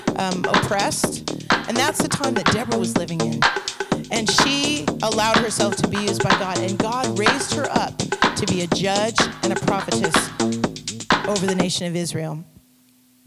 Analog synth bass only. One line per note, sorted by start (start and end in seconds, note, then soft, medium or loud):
0.08 0.18 D#2 loud
0.32 0.42 D#1 medium
0.56 0.76 D#2 medium
0.80 1.00 D#1 loud
1.04 1.24 D#2 loud
1.28 1.48 D#1 loud
1.52 1.62 D#2 loud
1.76 1.86 A#2 medium
2.00 2.10 A#1 loud
2.24 2.34 A#2 medium
2.36 2.45 A#1 soft
2.48 2.68 A#1 medium
2.72 2.92 A#2 loud
2.96 3.06 A#1 medium
3.20 3.40 A#2 medium
3.92 4.02 D#2 loud
4.16 4.26 D#1 medium
4.40 4.60 D#2 medium
4.64 4.84 D#1 loud
4.88 5.08 D#2 medium
5.12 5.32 D#1 loud
5.36 5.46 D#2 loud
5.60 5.70 A#2 medium
5.84 5.94 A#1 loud
6.08 6.18 A#2 medium
6.20 6.29 A#1 soft
6.32 6.52 A#1 medium
6.56 6.76 A#2 loud
6.80 7.00 A#1 loud
7.04 7.24 A#2 loud
7.28 7.38 A#1 loud
7.52 7.62 A#2 medium
7.76 7.86 D#2 loud
8.00 8.10 D#1 medium
8.24 8.44 D#2 medium
8.48 8.68 D#1 loud
8.72 8.92 D#2 loud
8.96 9.16 D#1 loud
9.20 9.30 D#2 loud
9.44 9.54 A#2 medium
9.68 9.78 A#1 loud
9.92 10.02 A#2 medium
10.04 10.13 A#1 soft
10.16 10.36 A#1 medium
10.40 10.65 A#2 loud
10.64 10.89 A#1 medium
10.88 10.98 A#2 loud
11.00 11.09 A#1 soft
11.12 11.37 A#1 medium
11.36 11.46 A#2 medium
11.60 11.70 D#2 loud